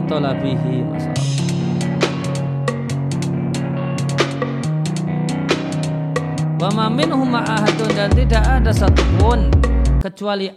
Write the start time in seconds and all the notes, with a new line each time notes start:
Already playing: D#3 F#3 B3
0.07 C#4
0.29 D#4
0.51 D#3
0.94 B3
1.16 C#3, closed hi-hat, crash
1.38 F3, closed hi-hat
1.49 closed hi-hat
1.59 A#3
1.81 C#4, closed hi-hat
2.02 C#5, snare, clap
2.24 C#3, closed hi-hat
2.35 closed hi-hat
2.68 A#3, cross-stick, closed hi-hat
2.90 C#3, closed hi-hat
3.11 F3, closed hi-hat
3.22 closed hi-hat
3.33 A#3
3.55 C#4, closed hi-hat
3.77 C#5
3.98 C#3, closed hi-hat
4.09 closed hi-hat
4.19 snare, clap
4.31 closed hi-hat
4.42 A#3, cross-stick
4.64 D#3, closed hi-hat
4.85 F#3, closed hi-hat
4.96 closed hi-hat
5.07 B3
5.29 C#4, closed hi-hat
5.50 D#4, snare, clap
5.72 D#3, closed hi-hat
5.83 closed hi-hat
6.16 B3, cross-stick, closed hi-hat
6.38 D#3, closed hi-hat
6.59 F#3, closed hi-hat
6.70 closed hi-hat
6.81 B3
7.03 C#4, cross-stick, closed hi-hat
7.25 D#4
7.46 D#3, closed hi-hat
7.57 closed hi-hat
7.67 snare, clap
7.79 closed hi-hat
7.84 closed hi-hat
7.90 B3, cross-stick, snare, closed hi-hat
7.95 closed hi-hat
8.11 A#1 C#3, kick, closed hi-hat
8.33 F3, closed hi-hat
8.44 closed hi-hat
8.55 A#3
8.66 A#2
8.76 A#1 C#4, closed hi-hat
8.88 A#1, kick
8.98 C#5, snare, clap
9.09 A#2
9.20 A#1 C#3, kick, closed hi-hat
9.31 closed hi-hat
9.53 A#1, kick
9.64 A#3, cross-stick, closed hi-hat
9.85 C#3, closed hi-hat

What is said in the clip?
talabihi masyaallah. Wa ma minhum ahadun dan tidak ada satupun kecuali